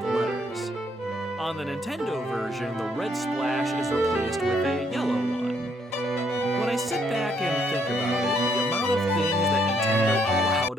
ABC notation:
X:1
M:2/4
L:1/16
Q:1/4=124
K:C
V:1 name="Violin"
d4 c4 | B4 d2 c2 | c4 c4 | d4 e4- |
[K:Bm] e4 c4 | d6 z2 | d2 e f g3 b | g2 f g f3 e |
f2 g a b3 d' | b2 a b a3 g | e2 f g a3 d' |]
V:2 name="Violin"
B d B d A c A c | B d B d B d B d | g e g e g e g e | g f g f g e g e |
[K:Bm] B c B c f e f e | B d B d B d B d | B d B d B d B d | f e f e f e f e |
B d B d B d B d | B d B d B d B d | e c e c f d f d |]
V:3 name="Viola"
A2 G2 F2 A2 | B6 z2 | A2 G2 F2 E2 | D8 |
[K:Bm] A2 G2 F2 C2 | B,4 z4 | B8 | ^A4 c4 |
d8 | B4 d4 | c4 d4 |]
V:4 name="Cello" clef=bass
B,,4 A,,4 | G,,4 G,,4 | C,4 C,4 | B,,4 C,4 |
[K:Bm] E,,4 F,,4 | B,,4 B,,4 | B,,4 B,,4 | C,4 C,4 |
B,,4 B,,4 | G,,4 G,,4 | A,,4 F,,4 |]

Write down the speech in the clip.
the letters. On the Nintendo version, the red splash is replaced with a yellow one. When I sit back and think about it, the amount of things that Nintendo allowed